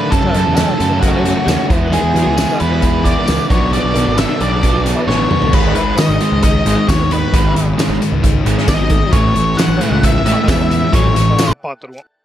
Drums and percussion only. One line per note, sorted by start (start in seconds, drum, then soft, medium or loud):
0.12 kick medium
0.12 closed hi-hat medium
0.34 closed hi-hat medium
0.57 snare medium
0.57 closed hi-hat medium
0.57 tambourine loud
0.80 closed hi-hat medium
1.03 kick medium
1.03 closed hi-hat medium
1.25 closed hi-hat medium
1.48 snare medium
1.48 closed hi-hat medium
1.48 tambourine loud
1.70 kick loud
1.70 closed hi-hat medium
1.93 closed hi-hat medium
2.16 closed hi-hat soft
2.38 snare loud
2.38 closed hi-hat medium
2.38 tambourine medium
2.60 closed hi-hat soft
2.82 kick medium
2.82 closed hi-hat medium
3.05 kick medium
3.05 closed hi-hat medium
3.28 snare loud
3.28 closed hi-hat medium
3.28 tambourine loud
3.50 kick loud
3.50 closed hi-hat medium
3.73 closed hi-hat medium
3.96 closed hi-hat medium
4.18 snare loud
4.18 closed hi-hat medium
4.18 tambourine medium
4.41 closed hi-hat medium
4.63 kick medium
4.63 closed hi-hat medium
4.86 closed hi-hat medium
5.10 snare soft
5.31 mid tom medium
5.42 floor tom medium
5.53 kick loud
5.53 crash loud
5.75 closed hi-hat medium
5.98 snare loud
5.98 closed hi-hat medium
5.98 tambourine loud
6.21 closed hi-hat medium
6.43 kick medium
6.43 closed hi-hat medium
6.66 closed hi-hat medium
6.89 kick medium
6.89 snare loud
6.89 closed hi-hat medium
6.89 tambourine loud
7.11 closed hi-hat medium
7.34 kick loud
7.34 closed hi-hat medium
7.56 closed hi-hat medium
7.79 snare loud
7.79 closed hi-hat medium
7.79 tambourine loud
8.02 closed hi-hat medium
8.24 kick medium
8.24 closed hi-hat medium
8.46 closed hi-hat medium
8.58 snare soft
8.68 kick medium
8.68 snare loud
8.68 closed hi-hat loud
8.68 tambourine loud
8.90 kick medium
8.90 closed hi-hat medium
9.13 kick loud
9.13 closed hi-hat medium
9.36 closed hi-hat medium
9.59 snare loud
9.59 closed hi-hat medium
9.59 tambourine loud
9.81 closed hi-hat medium
10.03 kick medium
10.03 closed hi-hat medium
10.26 closed hi-hat medium
10.48 kick medium
10.48 snare loud
10.48 closed hi-hat medium
10.48 tambourine loud
10.71 closed hi-hat medium
10.93 kick loud
10.93 closed hi-hat medium
11.16 closed hi-hat medium
11.39 snare loud
11.39 closed hi-hat medium
11.39 tambourine loud